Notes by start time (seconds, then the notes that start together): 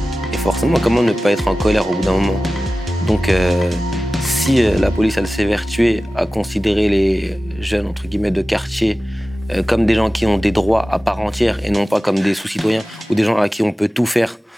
Already playing: D2 C4 F4 A#5
0.13 closed hi-hat
0.24 cross-stick
0.34 A#1, closed hi-hat, crash
0.55 C2, closed hi-hat
0.76 snare, closed hi-hat, crash
0.87 cross-stick
0.97 closed hi-hat
1.08 cross-stick
1.18 closed hi-hat, crash
1.39 kick, cross-stick, closed hi-hat
1.60 kick, closed hi-hat, crash
1.81 closed hi-hat
1.93 cross-stick
2.03 A#1, closed hi-hat, crash
2.24 C2, closed hi-hat
2.45 snare, closed hi-hat, crash
2.56 cross-stick
2.66 kick, closed hi-hat
2.87 F2, closed hi-hat, crash
3.08 kick, cross-stick, closed hi-hat
3.29 kick, closed hi-hat, crash
3.51 closed hi-hat
3.62 cross-stick
3.71 A#1, closed hi-hat, crash
3.93 C2, snare, closed hi-hat
4.14 snare, closed hi-hat, crash
4.25 cross-stick
4.35 D#2, closed hi-hat
4.46 cross-stick
4.56 closed hi-hat, crash
4.67 kick
4.77 kick, closed hi-hat
4.98 C2 C4 G4 G5, closed hi-hat
5.19 closed hi-hat
5.41 closed hi-hat
5.62 closed hi-hat
5.83 closed hi-hat
6.04 closed hi-hat
6.25 closed hi-hat
6.46 closed hi-hat
6.67 closed hi-hat
6.88 closed hi-hat
7.10 closed hi-hat
7.31 closed hi-hat
7.52 closed hi-hat
7.73 closed hi-hat
7.94 closed hi-hat
8.15 closed hi-hat
8.36 closed hi-hat
8.57 closed hi-hat
8.78 closed hi-hat
9.00 closed hi-hat
9.21 closed hi-hat
9.42 closed hi-hat
9.63 closed hi-hat
9.84 closed hi-hat
10.05 closed hi-hat
10.26 closed hi-hat
10.47 closed hi-hat
10.69 closed hi-hat
10.90 closed hi-hat
11.11 closed hi-hat
11.32 closed hi-hat
11.53 closed hi-hat
11.74 C4 G4 G5, closed hi-hat
11.95 closed hi-hat
12.07 cross-stick
12.17 closed hi-hat
12.38 closed hi-hat
12.59 snare, closed hi-hat
12.70 cross-stick
12.80 closed hi-hat
13.01 closed hi-hat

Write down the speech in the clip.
Et forcément, comment ne pas être en colère au bout d'un moment? Donc, euh, si la police, elle s'est vertuée à considérer les jeunes, entre guillemets, de quartier comme des gens qui ont des droits à part entière et non pas comme des sous-citoyens ou des gens à qui on peut tout faire